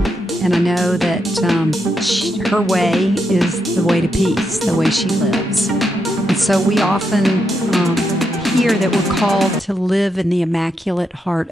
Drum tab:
HH |--o---o---o---o-|--o---o---o---o-|--o---o---o---o-|--o---o---o---o-|
SH |----------------|----------------|----------------|----------------|
SD |o---o---o---o---|o---o---o---o---|o---o---o---o---|o---o---o---o---|
BD |o---o---o---o---|o---o---o---o---|o---o---o---o---|o---o---o---o---|

HH |--o---o---o---o-|
SH |xxxxxx-xxx-xxxxx|
SD |o-o-o-o-o-o-o-o-|
BD |o---o---o---o---|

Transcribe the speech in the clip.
and I know that um, she, her way is the way to peace, the way she lives, and so we often um, hear that we're called to live in the Immaculate Heart